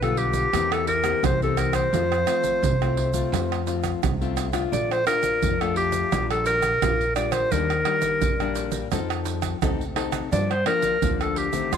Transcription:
Already playing: upright bass B1, nylon-string guitar D3
0.02 nylon-string guitar G3 B3 F4, clarinet A4, pandeiro, tamborim, shaker
0.17 clarinet G4, pandeiro
0.33 pandeiro, shaker, surdo
0.53 upright bass E2, nylon-string guitar E3 A#3 C4 G4, pandeiro, tamborim, shaker, surdo
0.72 clarinet A4, pandeiro, tamborim, shaker
0.87 clarinet A#4, pandeiro, surdo
1.04 nylon-string guitar A#3 C4 G4, pandeiro, tamborim, shaker, surdo
1.23 upright bass C2, nylon-string guitar E3, clarinet C5, pandeiro, tamborim, shaker, surdo
1.42 nylon-string guitar A#3 C4 G4, clarinet A4, pandeiro, shaker
1.57 clarinet A#4, pandeiro, tamborim, shaker
1.73 clarinet C5, pandeiro, tamborim, shaker, surdo
1.93 upright bass F2, nylon-string guitar F3 A3 C4 F4, pandeiro, shaker, surdo
2.12 pandeiro, tamborim, shaker
2.27 nylon-string guitar A3 C4 F4, pandeiro, tamborim, shaker
2.44 pandeiro, shaker, surdo
2.62 upright bass C2, nylon-string guitar C3, pandeiro, shaker, surdo
2.81 nylon-string guitar A3 C4 F4, pandeiro, tamborim, shaker
2.97 pandeiro
3.13 nylon-string guitar A3 C4 F4, pandeiro, shaker, surdo
3.32 upright bass F2, nylon-string guitar F3, pandeiro, tamborim, shaker, surdo
3.52 pandeiro, tamborim, shaker
3.67 nylon-string guitar A3 C4 F4, pandeiro, shaker
3.84 pandeiro, tamborim, shaker, surdo
4.03 upright bass C2, nylon-string guitar C3, pandeiro, tamborim, shaker, surdo
4.21 nylon-string guitar A3 C4 F4, pandeiro, shaker
4.37 pandeiro, tamborim, shaker
4.53 nylon-string guitar A3 D4 F4, pandeiro, tamborim, shaker, surdo
4.72 upright bass A#1, nylon-string guitar A#2, clarinet D5, pandeiro, shaker, surdo
4.91 clarinet C5, pandeiro, tamborim, shaker
5.07 nylon-string guitar D4 F4, clarinet A#4, pandeiro, tamborim, shaker
5.23 pandeiro, shaker, surdo
5.42 upright bass F2, nylon-string guitar F3, pandeiro, shaker, surdo
5.61 nylon-string guitar A3 D4 F4, clarinet A4, pandeiro, tamborim, shaker
5.76 clarinet G4, pandeiro
5.92 pandeiro, shaker, surdo
6.12 upright bass A#1, nylon-string guitar A#2 G3 D4 F4, pandeiro, tamborim, shaker, surdo
6.30 clarinet A4, pandeiro, tamborim, shaker
6.46 clarinet A#4, pandeiro, shaker
6.62 pandeiro, tamborim, shaker, surdo
6.82 upright bass A#1, nylon-string guitar A#2 G3 D4 F4, pandeiro, tamborim, shaker, surdo
7.01 pandeiro, shaker
7.16 nylon-string guitar G3 D4 F4, clarinet D5, pandeiro, tamborim, shaker
7.32 clarinet C5, pandeiro, tamborim, shaker, surdo
7.52 upright bass D#2, nylon-string guitar D#3 G3 A#3 D4, clarinet A#4, pandeiro, shaker, surdo
7.70 pandeiro, tamborim, shaker
7.85 nylon-string guitar G3 A#3 D4, pandeiro, tamborim
8.02 pandeiro, shaker, surdo
8.22 upright bass A#1, nylon-string guitar A#2, pandeiro, shaker, surdo
8.40 nylon-string guitar G3 A#3 D4, pandeiro, tamborim, shaker
8.55 pandeiro, shaker
8.72 pandeiro, shaker, surdo
8.92 upright bass F2, nylon-string guitar F3 C4 D#4 A4, pandeiro, tamborim, shaker, surdo
9.10 pandeiro, tamborim, shaker
9.25 pandeiro, shaker
9.42 pandeiro, tamborim, shaker, surdo
9.62 upright bass D2, nylon-string guitar C3 C4 D#4 A4, pandeiro, tamborim, shaker, surdo
9.81 pandeiro, shaker
9.96 nylon-string guitar C4 D#4 A4, pandeiro, tamborim
10.12 pandeiro, tamborim, shaker, surdo
10.32 upright bass G2, nylon-string guitar G2 F3 A#3 D4, clarinet D5, pandeiro, shaker, surdo
10.51 clarinet C5, pandeiro, tamborim, shaker
10.66 nylon-string guitar F3 A#3 D4, clarinet A#4, pandeiro, tamborim
10.82 pandeiro, shaker, surdo
11.02 upright bass D2, nylon-string guitar D3 F3 A#3 D4, pandeiro, shaker, surdo
11.21 clarinet A4, pandeiro, tamborim, shaker
11.36 clarinet G4, pandeiro
11.52 nylon-string guitar D#3 A3 C4, pandeiro, shaker, surdo
11.72 upright bass F2, nylon-string guitar F2, clarinet F4, pandeiro, tamborim, shaker, surdo

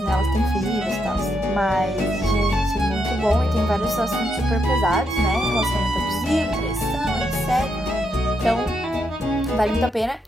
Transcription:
Already playing: clarinet F#3, violin D#5
0.07 upright bass C#2, steel-string acoustic guitar C#3 E3 B3 C#4 G#4, clarinet E4, violin B5
0.34 steel-string acoustic guitar C#3 E3 B3 C#4 G#4, clarinet B3
0.39 violin G#5
0.61 upright bass G#1, steel-string acoustic guitar C#3 E3 B3 C#4 G#4, clarinet B3
0.66 violin F#5
0.77 clarinet G#3
0.81 violin E5
0.89 steel-string acoustic guitar C#3 E3 B3 C#4 G#4
1.04 clarinet F#3, steel-string acoustic guitar B3 C#4 G#4, violin D#5
1.14 upright bass G#1, steel-string acoustic guitar D3 F#3 B3 F#4 G#4, clarinet F#3
1.21 violin D5
1.42 steel-string acoustic guitar D3 F#3 B3 F#4 G#4
1.69 upright bass G1, steel-string acoustic guitar D3 F3 B3 D4 G4
1.96 steel-string acoustic guitar D3 F3 B3 D4 G4, clarinet G3, violin E5
2.13 steel-string acoustic guitar B3 D4 G4
2.22 upright bass F#1, steel-string acoustic guitar C#3 E3 A3 C#4 F#4, clarinet E4, violin C#6
2.49 steel-string acoustic guitar C#3 E3 A3 C#4 F#4, clarinet C#4
2.53 violin A5
2.76 upright bass C#2, steel-string acoustic guitar C#3 E3 A3 C#4 F#4, clarinet C#4, violin G#5
2.93 clarinet A3, violin F#5
3.04 steel-string acoustic guitar C#3 E3 A3 C#4 F#4
3.18 clarinet G#3, steel-string acoustic guitar A3 C#4 F#4, violin E5
3.29 upright bass D#2, steel-string acoustic guitar D#3 F#3 C#4 D#4 A4, clarinet F#3, violin D#5
3.56 steel-string acoustic guitar D#3 F#3 C#4 D#4 A4
3.83 upright bass G#1, steel-string acoustic guitar D#3 F#3 C4 D#4 G#4
4.11 steel-string acoustic guitar D#3 F#3 C4 D#4 G#4, clarinet C4, violin F#5
4.26 steel-string acoustic guitar C4 D#4 G#4
4.37 upright bass C#2, steel-string acoustic guitar C#3 E3 B3 C#4 G#4, clarinet B3, violin G#5
4.63 steel-string acoustic guitar C#3 E3 B3 C#4 G#4, clarinet E4, violin B5
4.90 upright bass D#2, steel-string acoustic guitar C#3 E3 B3 C#4 G#4, clarinet E4, violin C#6
5.06 clarinet E4, violin C#6
5.17 upright bass C#2, steel-string acoustic guitar C#3 E3 B3 C#4 G#4
5.32 steel-string acoustic guitar B3 C#4 G#4, clarinet F#4, violin D6
5.43 upright bass B1, steel-string acoustic guitar B2 F#3 A3 D4 F#4
5.60 clarinet D4, violin B5
5.70 steel-string acoustic guitar B2 F#3 A3 D4 F#4
5.97 upright bass E2, steel-string acoustic guitar E3 B3 D4 G#4
6.26 steel-string acoustic guitar E3 B3 D4 G#4, clarinet G#3, violin E5
6.41 steel-string acoustic guitar B3 D4 G#4
6.51 upright bass A1, steel-string acoustic guitar C#3 E3 A3 C#4 F#4, clarinet E4, violin C#6
6.79 steel-string acoustic guitar C#3 E3 A3 C#4 F#4, clarinet C#4, violin A5
7.04 upright bass E1, steel-string acoustic guitar C#3 E3 A3 C#4 F#4, clarinet A3, violin F#5
7.21 clarinet E3, violin C#5
7.32 steel-string acoustic guitar C#3 E3 A3 C#4 F#4
7.47 steel-string acoustic guitar A3 C#4 F#4
7.58 upright bass G#1, steel-string acoustic guitar D#3 F#3 C4 D#4 G#4, clarinet F#3, violin D#5
7.85 steel-string acoustic guitar D#3 F#3 C4 D#4 G#4, clarinet G#3, violin E5
8.01 clarinet F#3, violin D#5
8.13 upright bass B1, steel-string acoustic guitar B2 F#3 A3 D#4 F#4
8.41 steel-string acoustic guitar B2 F#3 A3 D#4 F#4, violin F#4
8.55 steel-string acoustic guitar A3 D#4 F#4, violin G#4
8.66 upright bass E2, steel-string acoustic guitar E3 B3 D#4 G#4, violin F#4
8.84 violin E4
8.94 steel-string acoustic guitar E3 B3 D#4 G#4
9.11 violin D#4
9.20 upright bass B1, steel-string acoustic guitar E3 B3 D#4 G#4, violin C#4
9.48 steel-string acoustic guitar E3 B3 D#4 G#4, violin B3
9.65 violin D#4
9.74 upright bass D#2, steel-string acoustic guitar D#3 A#3 C#4 G4 A#4

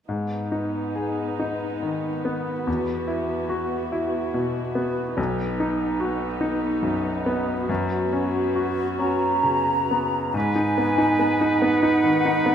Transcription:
0.08 grand piano G#2, viola section B3 D#4
0.52 grand piano D#4
0.95 grand piano G#4
1.39 grand piano D#4
1.83 grand piano D#3
2.25 grand piano B3
2.67 grand piano E2, viola section F#4
3.07 grand piano E4
3.49 grand piano F#4
3.92 grand piano E4
4.34 grand piano B2
4.75 grand piano B3
5.17 grand piano B1, viola section B3 D#4
5.60 grand piano D#4
6.00 grand piano F#4
6.41 grand piano D#4
6.82 grand piano F#2
7.26 grand piano B3
7.69 grand piano F#2, viola section F#4
8.13 grand piano C#4
8.55 grand piano F#4
8.99 grand piano C#4, flute section A#5
9.43 grand piano C#3
9.91 grand piano B3
10.32 grand piano G#2, clarinet D#4, oboe B4, flute section G#5
10.56 grand piano D#4
10.78 grand piano B3
10.98 grand piano D#4
11.19 grand piano B3
11.41 grand piano D#4
11.62 grand piano B3, flute section F#5
11.83 grand piano D#4
12.04 grand piano D#3
12.25 grand piano D#4
12.46 grand piano B3

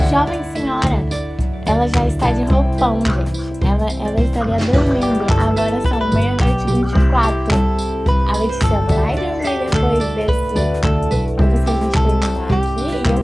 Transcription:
Already playing: steel-string acoustic guitar E3 E4, grand piano E4, nylon-string guitar A4
0.00 double bass D2, steel-string acoustic guitar D3, grand piano D5 E5 F#5
0.27 steel-string acoustic guitar D3 E4, nylon-string guitar D5
0.55 steel-string acoustic guitar A3, nylon-string guitar E5, tambourine
0.83 double bass D2, steel-string acoustic guitar D4, kick, clap
1.11 steel-string acoustic guitar E4, nylon-string guitar D5, tambourine
1.38 steel-string acoustic guitar F#3, kick
1.66 double bass D2, steel-string acoustic guitar D4, nylon-string guitar D5, tambourine
1.94 double bass D2, steel-string acoustic guitar E4, kick, clap
2.22 double bass B1, steel-string acoustic guitar D4, grand piano E4 D5 A5, nylon-string guitar A4, tambourine
2.48 double bass C2, steel-string acoustic guitar C3 E4, grand piano E4 C5, kick
2.52 grand piano G5
2.77 steel-string acoustic guitar G3, nylon-string guitar B4, tambourine
3.05 double bass C2, steel-string acoustic guitar C4, kick, clap
3.33 steel-string acoustic guitar E4, tambourine
3.61 double bass C2, steel-string acoustic guitar E3, nylon-string guitar C5, kick
3.89 steel-string acoustic guitar C4, tambourine
4.05 nylon-string guitar D5
4.17 double bass C2, steel-string acoustic guitar E4, nylon-string guitar C5, kick
4.45 double bass F#1, steel-string acoustic guitar C4
4.61 snare
4.72 double bass G1, steel-string acoustic guitar G2 E4, grand piano B3 E4 G4 D5, nylon-string guitar B4, kick, crash
5.00 steel-string acoustic guitar B3, clean electric guitar G4, nylon-string guitar D5, tambourine
5.28 double bass G1, steel-string acoustic guitar G3, clean electric guitar A4, kick, clap
5.56 steel-string acoustic guitar B3, clean electric guitar A4, nylon-string guitar B4, tambourine
5.84 steel-string acoustic guitar G3, clean electric guitar B4, kick
5.93 clean electric guitar A4
6.01 clean electric guitar B4
6.12 double bass G1, steel-string acoustic guitar B3, nylon-string guitar B4, tambourine
6.39 double bass B1, steel-string acoustic guitar G3, clean electric guitar G4, kick, clap
6.67 double bass B1, steel-string acoustic guitar B3, nylon-string guitar G4, tambourine
6.93 double bass C2, steel-string acoustic guitar C3 G4, grand piano C4 E4 G4, kick
6.97 grand piano E5
7.23 steel-string acoustic guitar E4, clean electric guitar G4, nylon-string guitar A4, tambourine
7.51 double bass C2, steel-string acoustic guitar G3, clean electric guitar A4, kick, clap
7.78 steel-string acoustic guitar E4, tambourine
8.06 double bass C2, steel-string acoustic guitar G3, nylon-string guitar B4, clean electric guitar B4, kick
8.34 steel-string acoustic guitar E4, tambourine
8.49 nylon-string guitar C5
8.61 double bass G1, steel-string acoustic guitar G3, nylon-string guitar A4, clean electric guitar A4, kick, clap
8.87 double bass D2, steel-string acoustic guitar D3, grand piano D4 F#4 A4, kick, tambourine
8.92 grand piano E5
9.17 steel-string acoustic guitar D3 F#4, nylon-string guitar D5
9.44 steel-string acoustic guitar E4, clean electric guitar G4, nylon-string guitar E5, tambourine
9.72 double bass D2, steel-string acoustic guitar A3, clean electric guitar A4, kick, clap
10.00 steel-string acoustic guitar E4, nylon-string guitar D5, tambourine
10.28 steel-string acoustic guitar A3, clean electric guitar B4, kick
10.55 double bass D2, grand piano D4 F#4 A4 E5, steel-string acoustic guitar E4, nylon-string guitar D5, tambourine
10.83 double bass D2, steel-string acoustic guitar A3, clean electric guitar A4, kick, clap
11.11 double bass B1, steel-string acoustic guitar E4, nylon-string guitar B4, tambourine
11.38 double bass C2, steel-string acoustic guitar C3 G4, grand piano C4 E4 G4 E5, kick
11.66 steel-string acoustic guitar E4, clean electric guitar G4, nylon-string guitar A4, tambourine
11.94 double bass C2, steel-string acoustic guitar G3, clean electric guitar A4, kick, clap
12.22 steel-string acoustic guitar E4, clap, tambourine
12.50 double bass C2, steel-string acoustic guitar G3, nylon-string guitar G4, clean electric guitar G4, kick
12.77 steel-string acoustic guitar D4, tambourine
12.92 steel-string acoustic guitar E4, nylon-string guitar B4
13.05 double bass C2, steel-string acoustic guitar G3, grand piano C4 E4 G4 E5, nylon-string guitar C5, kick, clap

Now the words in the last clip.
jovem senhora ela já está de roupão, gente. Ela, ela estaria dormindo. Agora são meia-noite e 24. A Letícia vai dormir depois desse. Depois que a gente terminar aqui. E eu